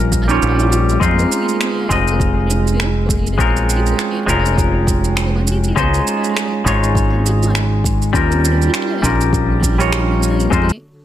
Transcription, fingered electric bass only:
Already playing: A#1
0.42 A#1
1.01 F2
1.90 F1
3.39 A#1
4.28 F1
5.77 C#2
6.65 G#1
8.14 D#2
9.03 A#1
10.52 F2

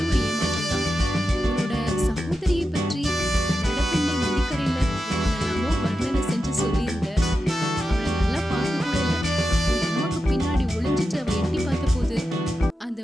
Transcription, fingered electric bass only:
0.00 E2
0.12 G2
0.42 E2
0.71 E2
0.86 E2
1.00 G2
1.73 D2
2.17 E2
2.46 E2
2.75 G2
3.05 E2
3.21 B1
3.35 E2
3.94 E2
4.53 D2
4.68 E2
4.81 G2
5.12 E2
5.41 E2
5.56 E2
5.69 G2
6.43 D2
6.88 E2
7.17 E2
7.47 E3
8.06 E2
8.50 D2
8.64 E3
8.93 E2
9.24 E2
9.52 E2
9.82 E3
10.41 E2
10.84 D2
10.99 E3
11.28 E2
11.57 E2
11.87 E2
12.17 E3

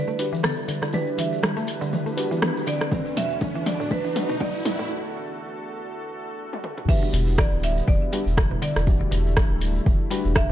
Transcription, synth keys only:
Already playing: D4 F#4 G4 B4
0.19 D4 F#4 G4 B4
0.93 D4 F#4 G4 D5
2.17 D4 F#4 G4 B4
2.92 D4 F#4 A4 B4
4.16 D4 F#4 A4 B4
6.88 D4 F#4 G4 B4
8.13 D4 F#4 G4 B4
8.87 D4 F#4 G4 D5
10.11 D4 F#4 G4 B4

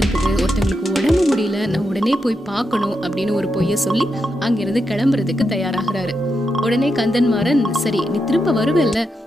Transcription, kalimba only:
0.15 D#4
0.25 C#4
0.49 C#4
0.72 F4
0.85 C#4
0.96 G4
1.09 C#5
1.32 C#4

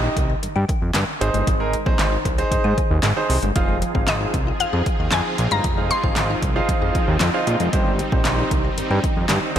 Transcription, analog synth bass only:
0.17 C2
0.43 G2
0.56 G2
0.82 F2
0.95 G2
1.21 G#1
1.34 G1
1.47 G#1
1.86 A#1
1.99 G#1
2.25 C2
2.52 G#2
2.65 G#2
2.91 D#2
3.04 G#2
3.30 C2
3.43 G1
3.56 F1
3.95 G#1
4.08 G#1
4.34 C2
4.60 F2
4.73 F2
4.99 D#2
5.12 F2
5.38 A#1
5.52 G1
5.64 F1
6.04 G#1
6.17 G#1
6.42 C2
6.69 F2
6.82 F2
7.08 D#2
7.21 F2
7.47 A#1
7.60 F1
7.73 G1
8.12 A#1
8.25 A#1
8.51 C2
8.78 G2
8.91 G2
9.17 F2
9.30 G2

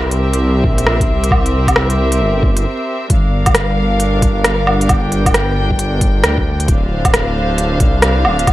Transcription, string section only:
Already playing: C4 G4 A#4 E5
3.10 G3 D4 A#4 F5
4.90 G5
6.68 D3 D4 C5 F5
8.49 D5

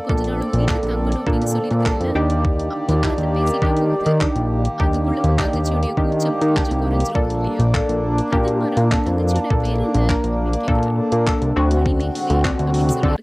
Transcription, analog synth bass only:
0.09 A#1
0.53 A#1
0.83 A#1
1.27 A#2
1.71 A#2
2.00 F2
2.15 D#2
2.89 D#2
3.18 D#2
3.62 D#3
4.06 D#3
4.36 A#1
4.80 D#2
5.24 D#2
5.54 D#2
5.97 D#3
6.42 D#3
6.71 C2
7.15 A#1
7.59 A#1
7.89 A#1
8.33 A#2
8.77 A#2
9.07 F2
9.51 A#1
9.95 A#1
10.24 A#1
10.68 A#2
11.12 A#2
11.42 C2
11.56 D2
12.30 D2
12.59 D2
13.03 D3

